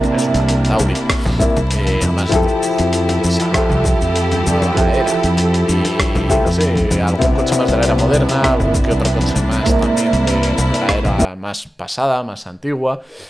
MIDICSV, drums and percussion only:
0, 0, Header, 1, 2, 480
1, 0, Start_track
1, 0, Key_signature, 0, "major"
1, 0, Tempo, 612245
1, 1820, Time_signature, 4, 2, 24, 8
1, 8820, End_track
2, 0, Start_track
2, 0, Title_t, "Drums"
2, 28, Note_on_c, 9, 62, 67
2, 34, Note_on_c, 9, 82, 24
2, 107, Note_off_c, 9, 62, 0
2, 112, Note_off_c, 9, 82, 0
2, 146, Note_on_c, 9, 82, 83
2, 224, Note_off_c, 9, 82, 0
2, 269, Note_on_c, 9, 42, 33
2, 272, Note_on_c, 9, 82, 35
2, 348, Note_off_c, 9, 42, 0
2, 351, Note_off_c, 9, 82, 0
2, 380, Note_on_c, 9, 42, 72
2, 383, Note_on_c, 9, 82, 45
2, 386, Note_on_c, 9, 62, 57
2, 459, Note_off_c, 9, 42, 0
2, 462, Note_off_c, 9, 82, 0
2, 464, Note_off_c, 9, 62, 0
2, 507, Note_on_c, 9, 42, 45
2, 510, Note_on_c, 9, 82, 23
2, 585, Note_off_c, 9, 42, 0
2, 588, Note_off_c, 9, 82, 0
2, 621, Note_on_c, 9, 82, 71
2, 625, Note_on_c, 9, 62, 89
2, 699, Note_off_c, 9, 82, 0
2, 703, Note_off_c, 9, 62, 0
2, 746, Note_on_c, 9, 42, 46
2, 749, Note_on_c, 9, 82, 36
2, 825, Note_off_c, 9, 42, 0
2, 828, Note_off_c, 9, 82, 0
2, 859, Note_on_c, 9, 37, 82
2, 859, Note_on_c, 9, 42, 66
2, 861, Note_on_c, 9, 36, 101
2, 862, Note_on_c, 9, 82, 44
2, 937, Note_off_c, 9, 37, 0
2, 937, Note_off_c, 9, 42, 0
2, 940, Note_off_c, 9, 36, 0
2, 940, Note_off_c, 9, 82, 0
2, 984, Note_on_c, 9, 64, 97
2, 988, Note_on_c, 9, 62, 53
2, 991, Note_on_c, 9, 82, 23
2, 1062, Note_off_c, 9, 64, 0
2, 1066, Note_off_c, 9, 62, 0
2, 1069, Note_off_c, 9, 82, 0
2, 1101, Note_on_c, 9, 36, 106
2, 1102, Note_on_c, 9, 82, 76
2, 1179, Note_off_c, 9, 36, 0
2, 1181, Note_off_c, 9, 82, 0
2, 1228, Note_on_c, 9, 62, 85
2, 1229, Note_on_c, 9, 82, 37
2, 1306, Note_off_c, 9, 62, 0
2, 1307, Note_off_c, 9, 82, 0
2, 1337, Note_on_c, 9, 42, 65
2, 1340, Note_on_c, 9, 82, 45
2, 1416, Note_off_c, 9, 42, 0
2, 1419, Note_off_c, 9, 82, 0
2, 1463, Note_on_c, 9, 63, 81
2, 1464, Note_on_c, 9, 42, 29
2, 1467, Note_on_c, 9, 82, 23
2, 1541, Note_off_c, 9, 63, 0
2, 1543, Note_off_c, 9, 42, 0
2, 1546, Note_off_c, 9, 82, 0
2, 1578, Note_on_c, 9, 64, 76
2, 1580, Note_on_c, 9, 62, 50
2, 1580, Note_on_c, 9, 82, 82
2, 1581, Note_on_c, 9, 63, 65
2, 1657, Note_off_c, 9, 64, 0
2, 1658, Note_off_c, 9, 62, 0
2, 1658, Note_off_c, 9, 82, 0
2, 1660, Note_off_c, 9, 63, 0
2, 1709, Note_on_c, 9, 82, 36
2, 1787, Note_off_c, 9, 82, 0
2, 1818, Note_on_c, 9, 42, 68
2, 1820, Note_on_c, 9, 36, 120
2, 1821, Note_on_c, 9, 82, 50
2, 1822, Note_on_c, 9, 62, 76
2, 1897, Note_off_c, 9, 42, 0
2, 1899, Note_off_c, 9, 36, 0
2, 1900, Note_off_c, 9, 62, 0
2, 1900, Note_off_c, 9, 82, 0
2, 1946, Note_on_c, 9, 82, 25
2, 2025, Note_off_c, 9, 82, 0
2, 2060, Note_on_c, 9, 82, 80
2, 2139, Note_off_c, 9, 82, 0
2, 2183, Note_on_c, 9, 42, 32
2, 2186, Note_on_c, 9, 82, 39
2, 2189, Note_on_c, 9, 62, 54
2, 2261, Note_off_c, 9, 42, 0
2, 2264, Note_off_c, 9, 82, 0
2, 2268, Note_off_c, 9, 62, 0
2, 2295, Note_on_c, 9, 42, 65
2, 2298, Note_on_c, 9, 82, 48
2, 2374, Note_off_c, 9, 42, 0
2, 2377, Note_off_c, 9, 82, 0
2, 2422, Note_on_c, 9, 62, 69
2, 2425, Note_on_c, 9, 42, 45
2, 2428, Note_on_c, 9, 82, 25
2, 2501, Note_off_c, 9, 62, 0
2, 2503, Note_off_c, 9, 42, 0
2, 2506, Note_off_c, 9, 82, 0
2, 2540, Note_on_c, 9, 82, 77
2, 2619, Note_off_c, 9, 82, 0
2, 2664, Note_on_c, 9, 42, 42
2, 2667, Note_on_c, 9, 82, 34
2, 2742, Note_off_c, 9, 42, 0
2, 2745, Note_off_c, 9, 82, 0
2, 2778, Note_on_c, 9, 37, 74
2, 2778, Note_on_c, 9, 42, 63
2, 2780, Note_on_c, 9, 36, 107
2, 2781, Note_on_c, 9, 62, 52
2, 2781, Note_on_c, 9, 82, 45
2, 2856, Note_off_c, 9, 37, 0
2, 2856, Note_off_c, 9, 42, 0
2, 2859, Note_off_c, 9, 36, 0
2, 2859, Note_off_c, 9, 62, 0
2, 2859, Note_off_c, 9, 82, 0
2, 2898, Note_on_c, 9, 64, 92
2, 2910, Note_on_c, 9, 82, 23
2, 2976, Note_off_c, 9, 64, 0
2, 2988, Note_off_c, 9, 82, 0
2, 3011, Note_on_c, 9, 62, 67
2, 3020, Note_on_c, 9, 36, 106
2, 3022, Note_on_c, 9, 82, 81
2, 3089, Note_off_c, 9, 62, 0
2, 3099, Note_off_c, 9, 36, 0
2, 3101, Note_off_c, 9, 82, 0
2, 3147, Note_on_c, 9, 82, 37
2, 3225, Note_off_c, 9, 82, 0
2, 3258, Note_on_c, 9, 42, 62
2, 3261, Note_on_c, 9, 82, 44
2, 3337, Note_off_c, 9, 42, 0
2, 3340, Note_off_c, 9, 82, 0
2, 3381, Note_on_c, 9, 62, 54
2, 3384, Note_on_c, 9, 42, 30
2, 3387, Note_on_c, 9, 82, 25
2, 3389, Note_on_c, 9, 63, 78
2, 3460, Note_off_c, 9, 62, 0
2, 3463, Note_off_c, 9, 42, 0
2, 3466, Note_off_c, 9, 82, 0
2, 3467, Note_off_c, 9, 63, 0
2, 3496, Note_on_c, 9, 63, 61
2, 3502, Note_on_c, 9, 82, 82
2, 3504, Note_on_c, 9, 64, 80
2, 3574, Note_off_c, 9, 63, 0
2, 3581, Note_off_c, 9, 82, 0
2, 3582, Note_off_c, 9, 64, 0
2, 3622, Note_on_c, 9, 62, 81
2, 3628, Note_on_c, 9, 82, 35
2, 3701, Note_off_c, 9, 62, 0
2, 3707, Note_off_c, 9, 82, 0
2, 3741, Note_on_c, 9, 36, 118
2, 3741, Note_on_c, 9, 42, 63
2, 3744, Note_on_c, 9, 82, 44
2, 3819, Note_off_c, 9, 36, 0
2, 3819, Note_off_c, 9, 42, 0
2, 3822, Note_off_c, 9, 82, 0
2, 3868, Note_on_c, 9, 82, 23
2, 3947, Note_off_c, 9, 82, 0
2, 3979, Note_on_c, 9, 62, 48
2, 3979, Note_on_c, 9, 82, 79
2, 4058, Note_off_c, 9, 62, 0
2, 4058, Note_off_c, 9, 82, 0
2, 4104, Note_on_c, 9, 42, 31
2, 4107, Note_on_c, 9, 82, 38
2, 4182, Note_off_c, 9, 42, 0
2, 4185, Note_off_c, 9, 82, 0
2, 4213, Note_on_c, 9, 62, 77
2, 4217, Note_on_c, 9, 42, 63
2, 4220, Note_on_c, 9, 82, 48
2, 4291, Note_off_c, 9, 62, 0
2, 4296, Note_off_c, 9, 42, 0
2, 4299, Note_off_c, 9, 82, 0
2, 4344, Note_on_c, 9, 42, 43
2, 4347, Note_on_c, 9, 82, 22
2, 4423, Note_off_c, 9, 42, 0
2, 4426, Note_off_c, 9, 82, 0
2, 4461, Note_on_c, 9, 82, 79
2, 4539, Note_off_c, 9, 82, 0
2, 4585, Note_on_c, 9, 42, 41
2, 4585, Note_on_c, 9, 62, 54
2, 4588, Note_on_c, 9, 82, 37
2, 4663, Note_off_c, 9, 42, 0
2, 4663, Note_off_c, 9, 62, 0
2, 4666, Note_off_c, 9, 82, 0
2, 4699, Note_on_c, 9, 36, 112
2, 4700, Note_on_c, 9, 37, 77
2, 4700, Note_on_c, 9, 42, 62
2, 4703, Note_on_c, 9, 82, 45
2, 4778, Note_off_c, 9, 36, 0
2, 4779, Note_off_c, 9, 37, 0
2, 4779, Note_off_c, 9, 42, 0
2, 4782, Note_off_c, 9, 82, 0
2, 4821, Note_on_c, 9, 64, 90
2, 4828, Note_on_c, 9, 62, 69
2, 4829, Note_on_c, 9, 82, 23
2, 4899, Note_off_c, 9, 64, 0
2, 4906, Note_off_c, 9, 62, 0
2, 4908, Note_off_c, 9, 82, 0
2, 4939, Note_on_c, 9, 36, 108
2, 4941, Note_on_c, 9, 82, 83
2, 5018, Note_off_c, 9, 36, 0
2, 5020, Note_off_c, 9, 82, 0
2, 5070, Note_on_c, 9, 82, 38
2, 5149, Note_off_c, 9, 82, 0
2, 5179, Note_on_c, 9, 42, 63
2, 5179, Note_on_c, 9, 62, 50
2, 5182, Note_on_c, 9, 82, 48
2, 5257, Note_off_c, 9, 62, 0
2, 5258, Note_off_c, 9, 42, 0
2, 5261, Note_off_c, 9, 82, 0
2, 5295, Note_on_c, 9, 63, 84
2, 5305, Note_on_c, 9, 36, 60
2, 5308, Note_on_c, 9, 42, 31
2, 5311, Note_on_c, 9, 82, 23
2, 5374, Note_off_c, 9, 63, 0
2, 5384, Note_off_c, 9, 36, 0
2, 5386, Note_off_c, 9, 42, 0
2, 5389, Note_off_c, 9, 82, 0
2, 5417, Note_on_c, 9, 62, 77
2, 5417, Note_on_c, 9, 63, 70
2, 5419, Note_on_c, 9, 82, 78
2, 5422, Note_on_c, 9, 64, 81
2, 5495, Note_off_c, 9, 62, 0
2, 5495, Note_off_c, 9, 63, 0
2, 5498, Note_off_c, 9, 82, 0
2, 5501, Note_off_c, 9, 64, 0
2, 5547, Note_on_c, 9, 82, 35
2, 5626, Note_off_c, 9, 82, 0
2, 5653, Note_on_c, 9, 62, 54
2, 5658, Note_on_c, 9, 42, 64
2, 5659, Note_on_c, 9, 36, 114
2, 5661, Note_on_c, 9, 82, 47
2, 5732, Note_off_c, 9, 62, 0
2, 5736, Note_off_c, 9, 42, 0
2, 5737, Note_off_c, 9, 36, 0
2, 5739, Note_off_c, 9, 82, 0
2, 5789, Note_on_c, 9, 82, 23
2, 5867, Note_off_c, 9, 82, 0
2, 5895, Note_on_c, 9, 62, 85
2, 5899, Note_on_c, 9, 82, 81
2, 5973, Note_off_c, 9, 62, 0
2, 5978, Note_off_c, 9, 82, 0
2, 6024, Note_on_c, 9, 42, 31
2, 6027, Note_on_c, 9, 82, 33
2, 6102, Note_off_c, 9, 42, 0
2, 6105, Note_off_c, 9, 82, 0
2, 6136, Note_on_c, 9, 42, 66
2, 6139, Note_on_c, 9, 82, 46
2, 6215, Note_off_c, 9, 42, 0
2, 6218, Note_off_c, 9, 82, 0
2, 6258, Note_on_c, 9, 62, 52
2, 6263, Note_on_c, 9, 42, 44
2, 6266, Note_on_c, 9, 82, 24
2, 6337, Note_off_c, 9, 62, 0
2, 6342, Note_off_c, 9, 42, 0
2, 6345, Note_off_c, 9, 82, 0
2, 6379, Note_on_c, 9, 82, 75
2, 6458, Note_off_c, 9, 82, 0
2, 6497, Note_on_c, 9, 62, 71
2, 6501, Note_on_c, 9, 42, 42
2, 6504, Note_on_c, 9, 82, 32
2, 6576, Note_off_c, 9, 62, 0
2, 6580, Note_off_c, 9, 42, 0
2, 6583, Note_off_c, 9, 82, 0
2, 6617, Note_on_c, 9, 36, 97
2, 6618, Note_on_c, 9, 37, 69
2, 6618, Note_on_c, 9, 42, 60
2, 6621, Note_on_c, 9, 82, 44
2, 6696, Note_off_c, 9, 36, 0
2, 6697, Note_off_c, 9, 37, 0
2, 6697, Note_off_c, 9, 42, 0
2, 6700, Note_off_c, 9, 82, 0
2, 6742, Note_on_c, 9, 64, 91
2, 6746, Note_on_c, 9, 82, 22
2, 6820, Note_off_c, 9, 64, 0
2, 6824, Note_off_c, 9, 82, 0
2, 6853, Note_on_c, 9, 62, 54
2, 6857, Note_on_c, 9, 82, 76
2, 6858, Note_on_c, 9, 36, 106
2, 6932, Note_off_c, 9, 62, 0
2, 6936, Note_off_c, 9, 36, 0
2, 6936, Note_off_c, 9, 82, 0
2, 6985, Note_on_c, 9, 82, 37
2, 7063, Note_off_c, 9, 82, 0
2, 7094, Note_on_c, 9, 62, 72
2, 7095, Note_on_c, 9, 42, 64
2, 7098, Note_on_c, 9, 82, 40
2, 7173, Note_off_c, 9, 42, 0
2, 7173, Note_off_c, 9, 62, 0
2, 7176, Note_off_c, 9, 82, 0
2, 7217, Note_on_c, 9, 63, 83
2, 7221, Note_on_c, 9, 42, 31
2, 7224, Note_on_c, 9, 82, 23
2, 7295, Note_off_c, 9, 63, 0
2, 7299, Note_off_c, 9, 42, 0
2, 7302, Note_off_c, 9, 82, 0
2, 7334, Note_on_c, 9, 63, 64
2, 7338, Note_on_c, 9, 64, 76
2, 7338, Note_on_c, 9, 82, 81
2, 7413, Note_off_c, 9, 63, 0
2, 7416, Note_off_c, 9, 82, 0
2, 7417, Note_off_c, 9, 64, 0
2, 7459, Note_on_c, 9, 62, 60
2, 7464, Note_on_c, 9, 82, 34
2, 7537, Note_off_c, 9, 62, 0
2, 7543, Note_off_c, 9, 82, 0
2, 7575, Note_on_c, 9, 42, 64
2, 7577, Note_on_c, 9, 36, 106
2, 7578, Note_on_c, 9, 82, 43
2, 7654, Note_off_c, 9, 42, 0
2, 7656, Note_off_c, 9, 36, 0
2, 7657, Note_off_c, 9, 82, 0
2, 7702, Note_on_c, 9, 62, 83
2, 7707, Note_on_c, 9, 82, 23
2, 7781, Note_off_c, 9, 62, 0
2, 7786, Note_off_c, 9, 82, 0
2, 7819, Note_on_c, 9, 82, 76
2, 7897, Note_off_c, 9, 82, 0
2, 7944, Note_on_c, 9, 42, 33
2, 7947, Note_on_c, 9, 82, 35
2, 8022, Note_off_c, 9, 42, 0
2, 8025, Note_off_c, 9, 82, 0
2, 8054, Note_on_c, 9, 42, 68
2, 8057, Note_on_c, 9, 82, 45
2, 8058, Note_on_c, 9, 62, 52
2, 8133, Note_off_c, 9, 42, 0
2, 8136, Note_off_c, 9, 62, 0
2, 8136, Note_off_c, 9, 82, 0
2, 8178, Note_on_c, 9, 42, 48
2, 8181, Note_on_c, 9, 82, 22
2, 8257, Note_off_c, 9, 42, 0
2, 8260, Note_off_c, 9, 82, 0
2, 8296, Note_on_c, 9, 82, 70
2, 8298, Note_on_c, 9, 62, 78
2, 8374, Note_off_c, 9, 82, 0
2, 8377, Note_off_c, 9, 62, 0
2, 8421, Note_on_c, 9, 42, 45
2, 8424, Note_on_c, 9, 82, 31
2, 8499, Note_off_c, 9, 42, 0
2, 8502, Note_off_c, 9, 82, 0
2, 8536, Note_on_c, 9, 37, 74
2, 8536, Note_on_c, 9, 42, 65
2, 8538, Note_on_c, 9, 36, 93
2, 8539, Note_on_c, 9, 82, 43
2, 8615, Note_off_c, 9, 37, 0
2, 8615, Note_off_c, 9, 42, 0
2, 8617, Note_off_c, 9, 36, 0
2, 8618, Note_off_c, 9, 82, 0
2, 8662, Note_on_c, 9, 62, 49
2, 8662, Note_on_c, 9, 64, 82
2, 8666, Note_on_c, 9, 82, 22
2, 8740, Note_off_c, 9, 64, 0
2, 8741, Note_off_c, 9, 62, 0
2, 8744, Note_off_c, 9, 82, 0
2, 8779, Note_on_c, 9, 36, 102
2, 8780, Note_on_c, 9, 82, 77
2, 8820, Note_off_c, 9, 36, 0
2, 8820, Note_off_c, 9, 82, 0
2, 8820, End_track
0, 0, End_of_file